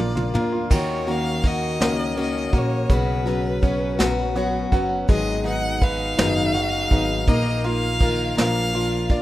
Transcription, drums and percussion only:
0.17 mid tom medium
0.35 mid tom medium
0.71 kick loud
0.71 crash medium
1.08 closed hi-hat soft
1.44 kick medium
1.44 closed hi-hat soft
1.81 snare loud
1.81 closed hi-hat medium
2.17 closed hi-hat medium
2.53 kick medium
2.53 closed hi-hat medium
2.90 kick loud
2.90 closed hi-hat medium
3.26 closed hi-hat soft
3.63 kick medium
3.63 closed hi-hat medium
3.99 snare medium
3.99 closed hi-hat medium
4.36 closed hi-hat medium
4.72 kick medium
4.72 closed hi-hat medium
5.09 kick loud
5.09 closed hi-hat medium
5.45 closed hi-hat soft
5.81 kick medium
5.81 closed hi-hat soft
6.18 snare loud
6.18 closed hi-hat medium
6.54 closed hi-hat medium
6.90 kick medium
6.90 closed hi-hat medium
7.27 kick loud
7.27 closed hi-hat medium
7.64 closed hi-hat soft
8.00 kick medium
8.00 closed hi-hat medium
8.38 snare medium
8.38 closed hi-hat medium
8.73 closed hi-hat medium
9.09 kick medium
9.09 closed hi-hat medium

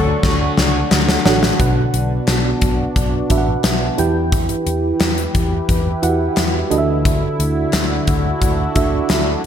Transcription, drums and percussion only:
0.23 kick medium
0.23 snare medium
0.57 snare medium
0.91 snare loud
0.91 clap medium
1.09 snare medium
1.26 snare loud
1.43 snare loud
1.60 kick medium
1.60 closed hi-hat medium
1.94 closed hi-hat medium
2.27 snare loud
2.27 clap medium
2.27 closed hi-hat medium
2.61 kick medium
2.61 closed hi-hat medium
2.96 kick medium
2.96 closed hi-hat medium
3.30 kick medium
3.30 closed hi-hat medium
3.64 snare loud
3.64 clap medium
3.64 closed hi-hat medium
3.98 closed hi-hat medium
4.32 kick loud
4.32 closed hi-hat medium
4.49 closed hi-hat medium
4.67 closed hi-hat medium
5.00 snare loud
5.00 clap medium
5.00 closed hi-hat medium
5.18 closed hi-hat medium
5.35 kick medium
5.35 closed hi-hat medium
5.69 kick medium
5.69 closed hi-hat medium
6.03 closed hi-hat medium
6.37 snare loud
6.37 clap medium
6.37 closed hi-hat medium
6.71 closed hi-hat medium
7.05 kick loud
7.05 closed hi-hat medium
7.40 closed hi-hat medium
7.73 snare loud
7.73 clap medium
7.73 closed hi-hat medium
8.07 kick medium
8.07 closed hi-hat medium
8.42 kick medium
8.42 closed hi-hat medium
8.76 kick medium
8.76 closed hi-hat medium
9.10 snare loud
9.10 clap medium
9.10 closed hi-hat medium

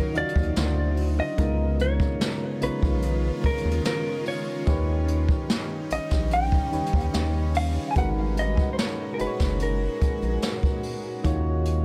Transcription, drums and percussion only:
0.15 closed hi-hat soft
0.29 closed hi-hat soft
0.36 kick medium
0.42 closed hi-hat medium
0.56 snare loud
0.56 closed hi-hat medium
0.97 open hi-hat medium
1.38 kick loud
1.38 closed hi-hat medium
1.79 closed hi-hat medium
2.00 kick loud
2.21 snare loud
2.21 closed hi-hat medium
2.62 closed hi-hat medium
2.83 kick medium
3.02 closed hi-hat medium
3.44 kick medium
3.44 closed hi-hat medium
3.58 closed hi-hat soft
3.71 closed hi-hat medium
3.85 snare loud
3.85 closed hi-hat medium
4.26 open hi-hat medium
4.67 kick loud
4.67 closed hi-hat medium
5.08 closed hi-hat medium
5.29 kick medium
5.49 snare loud
5.49 closed hi-hat medium
5.90 closed hi-hat medium
6.11 kick medium
6.11 snare medium
6.31 closed hi-hat medium
6.52 kick medium
6.73 closed hi-hat soft
6.86 closed hi-hat soft
6.93 kick medium
7.00 closed hi-hat medium
7.14 snare loud
7.14 closed hi-hat medium
7.55 open hi-hat medium
7.96 kick loud
7.96 closed hi-hat medium
8.37 closed hi-hat medium
8.57 kick medium
8.78 snare loud
8.78 closed hi-hat medium
9.19 closed hi-hat medium
9.40 kick medium
9.40 snare medium
9.60 closed hi-hat medium
10.01 kick medium
10.01 closed hi-hat medium
10.22 closed hi-hat soft
10.42 snare loud
10.42 closed hi-hat medium
10.63 kick medium
10.83 open hi-hat medium
11.24 kick loud
11.24 closed hi-hat medium
11.65 closed hi-hat medium

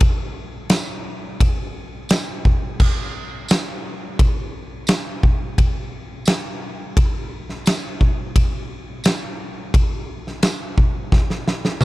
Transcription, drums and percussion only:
0.00 kick loud
0.00 ride bell medium
0.70 snare loud
0.70 ride bell medium
0.70 tambourine medium
1.40 kick loud
1.40 ride bell medium
2.09 snare loud
2.09 ride bell medium
2.09 tambourine medium
2.45 kick loud
2.80 kick loud
2.80 crash medium
3.48 snare loud
3.48 ride bell medium
3.48 tambourine loud
4.19 kick loud
4.19 ride bell medium
4.87 snare loud
4.87 ride bell medium
4.87 tambourine medium
5.23 kick medium
5.58 kick loud
5.58 ride bell medium
6.25 snare loud
6.25 ride bell medium
6.25 tambourine loud
6.97 kick loud
6.97 ride bell medium
7.49 snare soft
7.66 snare loud
7.66 ride bell medium
7.66 tambourine medium
8.01 kick medium
8.36 kick loud
8.36 ride bell medium
9.04 snare loud
9.04 ride bell medium
9.04 tambourine medium
9.74 kick loud
9.74 ride bell medium
10.27 snare soft
10.43 snare loud
10.43 ride bell medium
10.43 tambourine loud
10.78 kick medium
11.12 kick loud
11.12 snare medium
11.30 snare medium
11.48 snare medium
11.65 snare medium
11.81 high tom medium

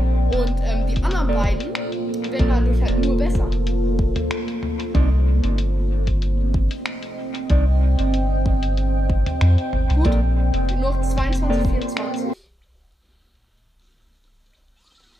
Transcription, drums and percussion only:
0.33 closed hi-hat soft
0.47 closed hi-hat soft
0.96 kick medium
0.96 closed hi-hat soft
1.11 closed hi-hat soft
1.44 kick medium
1.60 closed hi-hat soft
1.75 finger snap medium
1.75 closed hi-hat soft
1.92 closed hi-hat soft
2.24 closed hi-hat soft
2.39 kick loud
2.39 closed hi-hat soft
2.88 closed hi-hat soft
3.03 closed hi-hat soft
3.35 kick loud
3.52 closed hi-hat soft
3.67 closed hi-hat soft
3.99 kick loud
4.16 closed hi-hat soft
4.16 mid tom medium
4.31 finger snap medium
4.31 closed hi-hat medium
4.48 closed hi-hat soft
4.63 mid tom medium
4.80 closed hi-hat soft
4.95 kick loud
4.95 closed hi-hat soft
5.44 closed hi-hat soft
5.58 closed hi-hat medium
6.07 kick medium
6.07 closed hi-hat soft
6.22 closed hi-hat soft
6.54 kick loud
6.71 closed hi-hat soft
6.86 finger snap medium
6.86 closed hi-hat medium
7.03 closed hi-hat soft
7.35 closed hi-hat soft
7.50 kick loud
7.50 closed hi-hat soft
7.99 closed hi-hat soft
8.14 closed hi-hat soft
8.46 kick loud
8.63 closed hi-hat soft
8.77 closed hi-hat soft
9.10 kick loud
9.26 closed hi-hat soft
9.26 mid tom medium
9.41 finger snap medium
9.41 closed hi-hat soft
9.58 closed hi-hat soft
9.73 mid tom medium
9.90 closed hi-hat soft
10.05 kick loud
10.05 closed hi-hat soft
10.54 closed hi-hat soft
10.69 closed hi-hat soft
11.18 kick medium
11.18 closed hi-hat soft
11.33 closed hi-hat soft
11.65 kick loud
11.82 closed hi-hat soft
11.97 finger snap medium
11.97 closed hi-hat soft
12.14 closed hi-hat soft

